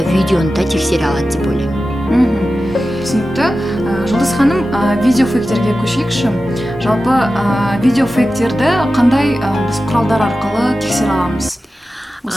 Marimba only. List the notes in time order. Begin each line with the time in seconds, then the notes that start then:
0.04 C#4
0.37 F4
0.54 C#4
0.72 F4
0.89 F4
1.05 C#4
1.23 G#4
1.40 C#4
1.57 C#5
1.73 G#4
1.90 C#4
2.07 F4
2.24 C#5
2.41 C#4
2.57 F4
2.74 F4
3.09 G#4
3.25 F4
3.43 G#4
3.60 G#4
3.78 F4
3.97 C5
4.14 F4
4.32 F5
4.48 C5
4.64 F4
4.81 G#4
4.98 F5
5.15 F4
5.32 G#4
5.48 A#4
5.82 C#5
5.99 A#4
6.16 C#5
6.32 C#5
6.49 A#4
6.66 F5
6.82 A#4
7.00 A#5
7.16 F5
7.33 A#4
7.49 C#5
7.65 A#5
7.82 A#4
7.99 C#5
8.16 G#4
8.50 C5
8.67 G#4
8.84 C5
9.01 C5
9.18 G#4
9.37 D#5
9.54 G#4
9.72 G#5
9.88 D#5
10.05 G#4
10.23 C5
10.40 G#5
10.56 G#4
10.74 C5
10.91 C#4
11.25 F4
11.42 C#4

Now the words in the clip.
видеоны да тексере алады деп ойлаймын. Мхм түсінікті. Ә, жұлдыз ханым ә, видеофейктерге көшейікші. Жалпы ә, видеофейктерді қандай ә, біз құралдар арқылы тексере аламыз?